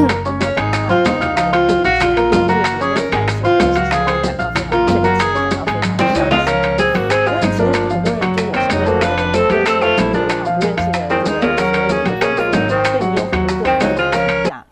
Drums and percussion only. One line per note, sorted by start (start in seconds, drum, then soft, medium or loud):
0.09 high bongo medium
0.09 high timbale loud
0.09 maracas medium
0.25 high bongo soft
0.25 maracas soft
0.41 high bongo medium
0.41 high conga medium
0.41 high timbale medium
0.41 low timbale medium
0.41 maracas medium
0.57 high bongo soft
0.57 high conga soft
0.57 high timbale medium
0.57 maracas soft
0.73 high bongo medium
0.73 high conga soft
0.73 high timbale medium
0.73 maracas medium
0.89 high conga medium
0.89 maracas soft
1.05 high bongo soft
1.05 low bongo medium
1.05 low conga medium
1.05 high timbale medium
1.05 low timbale medium
1.05 maracas medium
1.21 high bongo soft
1.21 low conga medium
1.21 high timbale medium
1.21 maracas soft
1.37 high bongo medium
1.37 high timbale medium
1.37 maracas medium
1.53 high bongo soft
1.53 high conga soft
1.53 high timbale medium
1.53 maracas soft
1.69 high bongo medium
1.69 high conga medium
1.69 low timbale medium
1.69 maracas medium
1.84 high bongo soft
1.84 high conga soft
1.84 maracas soft
2.00 high bongo medium
2.00 high conga soft
2.00 low conga medium
2.00 high timbale loud
2.00 maracas medium
2.17 high conga soft
2.17 high timbale medium
2.17 maracas soft
2.32 high bongo soft
2.32 low bongo medium
2.32 high conga medium
2.32 low timbale medium
2.32 maracas medium
2.48 high bongo soft
2.48 high conga medium
2.48 maracas soft
2.64 high bongo medium
2.64 high timbale loud
2.64 maracas medium
2.80 high bongo soft
2.80 high conga soft
2.80 maracas soft
2.96 high bongo medium
2.96 high conga medium
2.96 high timbale medium
2.96 low timbale medium
2.96 maracas medium
3.12 high bongo soft
3.12 high conga soft
3.12 high timbale medium
3.12 maracas soft
3.28 high bongo medium
3.28 high conga soft
3.28 high timbale medium
3.28 maracas medium
3.44 high conga soft
3.44 maracas soft
3.60 high bongo soft
3.60 low bongo medium
3.60 high conga medium
3.60 high timbale medium
3.60 low timbale medium
3.60 maracas medium
3.75 high bongo soft
3.75 high conga medium
3.75 high timbale medium
3.75 maracas soft
3.91 high bongo medium
3.91 high conga soft
3.91 high timbale medium
3.91 maracas medium
4.07 high bongo soft
4.07 high conga soft
4.07 high timbale medium
4.07 maracas soft
4.24 high bongo medium
4.24 high conga medium
4.24 low timbale medium
4.24 maracas medium
4.40 high bongo soft
4.40 high conga soft
4.40 maracas soft
4.55 high bongo medium
4.55 high conga soft
4.55 low conga medium
4.55 high timbale loud
4.55 maracas medium
4.71 high conga soft
4.71 low conga medium
4.71 high timbale medium
4.71 maracas soft
4.87 high bongo soft
4.87 low bongo medium
4.87 high conga medium
4.87 low timbale medium
4.87 maracas medium
5.03 high bongo soft
5.03 high conga medium
5.03 maracas soft
5.19 high bongo medium
5.19 high timbale loud
5.19 maracas medium
5.35 high bongo soft
5.35 high conga soft
5.35 maracas soft
5.51 high bongo medium
5.51 high conga medium
5.51 high timbale medium
5.51 low timbale medium
5.51 maracas medium
5.67 high bongo soft
5.67 high conga soft
5.67 high timbale medium
5.67 maracas soft
5.82 high bongo medium
5.82 high conga medium
5.82 high timbale medium
5.82 maracas medium
5.99 high bongo medium
5.99 high conga medium
5.99 high timbale medium
5.99 maracas soft
6.10 low bongo medium
6.15 high timbale medium
6.15 maracas medium
6.31 low bongo medium
6.31 low conga medium
6.31 low timbale loud
6.31 maracas soft
6.47 high bongo medium
6.47 high conga soft
6.47 high timbale medium
6.47 maracas medium
6.63 high conga soft
6.63 high timbale medium
6.63 maracas soft
6.78 high bongo medium
6.78 high conga medium
6.78 maracas medium
6.94 high bongo soft
6.94 high conga medium
6.94 high timbale medium
6.94 maracas soft
7.10 high bongo medium
7.10 high timbale loud
7.10 maracas medium
7.26 high bongo soft
7.26 high conga soft
7.26 maracas soft
7.42 high bongo soft
7.42 low bongo medium
7.42 high conga medium
7.42 high timbale medium
7.42 maracas medium
7.58 high bongo soft
7.58 high conga medium
7.58 maracas soft
7.73 high bongo medium
7.73 high timbale loud
7.73 maracas medium
7.89 high conga soft
7.89 maracas soft
8.05 high bongo medium
8.05 high conga medium
8.05 high timbale medium
8.05 maracas medium
8.22 high bongo soft
8.22 high timbale medium
8.22 maracas soft
8.38 high bongo medium
8.38 high conga soft
8.38 maracas medium
8.54 high bongo soft
8.54 high conga soft
8.54 high timbale medium
8.54 maracas soft
8.70 high bongo soft
8.70 low bongo medium
8.70 high conga soft
8.70 high timbale medium
8.70 maracas medium
8.86 high bongo soft
8.86 high conga soft
8.86 maracas soft
9.01 high bongo medium
9.01 high conga soft
9.01 high timbale medium
9.01 maracas medium
9.18 high conga soft
9.18 high timbale medium
9.18 maracas soft
9.34 high bongo soft
9.34 high conga medium
9.34 maracas medium
9.50 high bongo soft
9.50 high conga medium
9.50 high timbale medium
9.50 maracas soft
9.66 high bongo medium
9.66 high conga soft
9.66 high timbale loud
9.66 maracas medium
9.81 high bongo soft
9.81 high conga soft
9.81 maracas soft
9.97 high bongo soft
9.97 low bongo medium
9.97 high conga medium
9.97 high timbale medium
9.97 low timbale medium
9.97 maracas medium
10.13 high bongo soft
10.13 high conga medium
10.13 maracas soft
10.29 high bongo medium
10.29 high conga soft
10.29 high timbale medium
10.29 maracas medium
10.45 high conga soft
10.45 maracas soft
10.61 high bongo medium
10.61 high conga medium
10.61 high timbale medium
10.61 maracas medium
10.78 high bongo soft
10.78 high conga soft
10.78 high timbale medium
10.78 maracas soft
10.93 high bongo medium
10.93 high conga soft
10.93 maracas medium
11.10 high bongo soft
11.10 high conga soft
11.10 high timbale medium
11.10 maracas soft
11.25 high bongo soft
11.25 low bongo medium
11.25 high conga soft
11.25 maracas medium
11.41 high bongo soft
11.41 high conga soft
11.41 low timbale medium
11.41 maracas soft
11.57 high bongo medium
11.57 high conga soft
11.57 high timbale medium
11.57 maracas medium
11.73 high conga soft
11.73 high timbale loud
11.73 maracas soft
11.89 high bongo medium
11.89 high conga medium
11.89 maracas medium
12.05 high bongo soft
12.05 high conga loud
12.05 high timbale medium
12.05 maracas soft
12.21 high bongo medium
12.21 high conga soft
12.21 high timbale medium
12.21 maracas medium
12.37 high bongo soft
12.37 high conga soft
12.37 maracas soft
12.53 high bongo soft
12.53 low bongo medium
12.53 high conga medium
12.53 high timbale medium
12.53 low timbale medium
12.53 maracas medium
12.68 high bongo soft
12.68 maracas soft
12.84 high bongo medium
12.84 high conga soft
12.84 high timbale loud
12.84 maracas medium
13.01 high conga soft
13.01 maracas soft
13.17 high bongo medium
13.17 high conga medium
13.17 high timbale medium
13.17 maracas medium
13.33 high bongo soft
13.33 high conga soft
13.33 high timbale medium
13.33 maracas soft
13.48 high bongo medium
13.48 high conga soft
13.48 maracas medium
13.65 high bongo soft
13.65 high conga soft
13.65 high timbale medium
13.65 maracas soft
13.80 high bongo soft
13.80 low bongo medium
13.80 high timbale medium
13.80 low timbale medium
13.80 maracas medium
13.97 high bongo soft
13.97 high conga soft
13.97 maracas soft
14.12 high bongo medium
14.12 high conga soft
14.12 high timbale medium
14.12 maracas medium
14.29 high conga soft
14.29 high timbale medium
14.29 maracas soft
14.45 high bongo medium
14.45 high conga medium
14.45 maracas medium